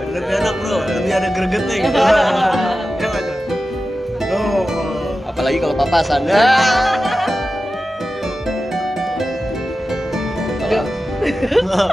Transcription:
0.02 nylon-string guitar D4 G4
0.38 nylon-string guitar B3 D4 G4, steel-string acoustic guitar A4 D5
0.62 nylon-string guitar A3 D4 F#4
0.85 nylon-string guitar A3 D4 F#4, steel-string acoustic guitar C5 E5
0.95 nylon-string guitar D4 F#4
1.10 steel-string acoustic guitar D5 F#5
1.21 nylon-string guitar D4 F#4
1.57 nylon-string guitar E3 C4 E4 G4, steel-string acoustic guitar G4 D5
1.80 nylon-string guitar E3 C4 E4 G4, steel-string acoustic guitar C5 E5
1.92 nylon-string guitar C4 E4, muted nylon-string guitar stroke
2.28 nylon-string guitar E3 C4 E4 G4
2.51 nylon-string guitar A3 D4 F#4, steel-string acoustic guitar A4 D5
2.75 nylon-string guitar A3 D4 F#4
2.87 nylon-string guitar D4 F#4
3.00 steel-string acoustic guitar A4 D5
3.11 nylon-string guitar D4 F#4, steel-string acoustic guitar A4 C5
3.46 nylon-string guitar B3 D4 G4, steel-string acoustic guitar G4 B4
3.70 nylon-string guitar B3 D4 G4
3.85 nylon-string guitar D4
4.19 nylon-string guitar D4 G4, steel-string acoustic guitar A4 E5
4.41 nylon-string guitar F#3 A3 D4 F#4
4.65 nylon-string guitar F#3 A3 D4 F#4, steel-string acoustic guitar B4 D5
4.76 nylon-string guitar A3 D4 F#4
5.01 nylon-string guitar A3 D4 F#4
5.37 nylon-string guitar E3 C4 E4 G4, steel-string acoustic guitar G4 C5
5.60 nylon-string guitar E3 C4 E4 G4
5.73 nylon-string guitar C4 E4 G4
5.86 steel-string acoustic guitar C5 E5
6.09 nylon-string guitar E3 C4 E4 G4
6.32 nylon-string guitar F#3 A3 D4 F#4, steel-string acoustic guitar A4 D5
6.57 nylon-string guitar F#3 A3 D4 F#4, steel-string acoustic guitar C5 E5
6.68 nylon-string guitar A3 D4 F#4
6.90 nylon-string guitar A3 D4 F#4
7.05 steel-string acoustic guitar D5 F#5
7.26 nylon-string guitar B3 D4 G4, steel-string acoustic guitar D5 G5
7.51 nylon-string guitar B3 D4 G4
7.63 nylon-string guitar D4 G4
7.98 nylon-string guitar B3 D4 G4, steel-string acoustic guitar B4 D5
8.21 nylon-string guitar D4 F#4, steel-string acoustic guitar A4 D5, muted nylon-string guitar stroke
8.44 nylon-string guitar A3 D4 F#4, steel-string acoustic guitar C5 E5
8.57 nylon-string guitar D4 F#4
8.71 steel-string acoustic guitar D5 F#5
8.80 nylon-string guitar D4 F#4
8.96 steel-string acoustic guitar D5 F#5
9.16 nylon-string guitar E3 C4 E4 G4
9.20 steel-string acoustic guitar C5 E5
9.39 nylon-string guitar E3 C4 E4 G4
9.50 nylon-string guitar C4 E4 G4
9.55 steel-string acoustic guitar A4 C5
9.86 nylon-string guitar E3 C4 E4 G4, steel-string acoustic guitar A4
9.90 steel-string acoustic guitar C5
10.11 nylon-string guitar F#3 A3 D4 F#4, steel-string acoustic guitar A4 D5
10.35 nylon-string guitar F#3 A3 D4 F#4, steel-string acoustic guitar B4 D5
10.47 nylon-string guitar A3 D4 F#4, steel-string acoustic guitar B4 D5
10.59 steel-string acoustic guitar A4 E5
10.71 nylon-string guitar A3 D4 F#4
10.84 steel-string acoustic guitar B4 D5
11.06 nylon-string guitar B3 D4 G4
11.28 nylon-string guitar B3 D4 G4
11.40 nylon-string guitar D4 G4

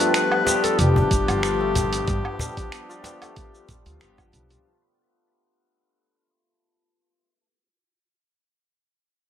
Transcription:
Already playing: tine electric piano F3 G3 B3 D4 G4, santur G3 B3 D4 F4, analog synth pad F4 B4 G5
0.00 santur A3, clarinet B4, cabasa
0.14 santur B3, clarinet B4, finger snap, closed hi-hat, cabasa
0.32 santur B3, low woodblock
0.44 tine electric piano F3 G3 B3 D4 G4, santur B3, cajon slap, cabasa
0.64 santur B3, clarinet A4, cajon slap, closed hi-hat, cabasa
0.79 upright bass F1, santur G3, clarinet G4, closed hi-hat, cabasa
0.96 santur D4, cajon bass
1.11 upright bass G1, santur B3, kick, closed hi-hat, cabasa
1.28 upright bass G1, santur F4, closed hi-hat, cabasa, low woodblock
1.43 santur B3, finger snap, cabasa
1.61 santur A3
1.75 santur B3, cajon bass, closed hi-hat, cabasa
1.93 santur B3, closed hi-hat, cabasa
2.06 upright bass G1, tine electric piano F3 G3 B3 D4, santur B3, kick, closed hi-hat, cabasa
2.10 tine electric piano G4
2.25 santur B3, low woodblock
2.39 santur G3, cajon bass, cabasa
2.57 santur D4, kick, closed hi-hat, cabasa
2.72 santur B3, finger snap, closed hi-hat, cabasa
2.89 santur F4, cabasa
3.02 tine electric piano F3 G3 B3 D4 G4, santur B3, cajon slap, closed hi-hat, cabasa
3.22 santur A3, cajon slap, closed hi-hat, cabasa, low woodblock
3.36 santur B3, kick, closed hi-hat, cabasa
3.54 santur B3, cabasa
3.69 santur G3, cajon bass, kick, closed hi-hat, cabasa
3.86 upright bass D2, santur F4, closed hi-hat, cabasa
4.00 tine electric piano F3 G3 B3 D4 G4, santur B3, finger snap, closed hi-hat, cabasa
4.18 santur F3, kick, cajon slap, cabasa, low woodblock
4.33 upright bass B1, santur B3, closed hi-hat, cabasa
4.50 santur F3, cajon slap, closed hi-hat, cabasa

